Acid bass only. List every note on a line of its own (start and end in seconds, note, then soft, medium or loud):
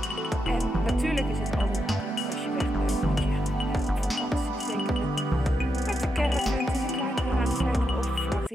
0.46 0.67 E1 loud
0.75 1.54 G1 loud
1.60 1.82 G1 loud
1.89 1.99 G2 medium
2.75 2.96 G1 medium
3.03 3.83 G1 loud
3.89 4.10 G1 loud
5.32 6.12 C2 loud
6.18 6.39 C2 loud
6.46 6.57 G1 medium
7.32 7.53 C2 medium
7.60 8.40 C2 loud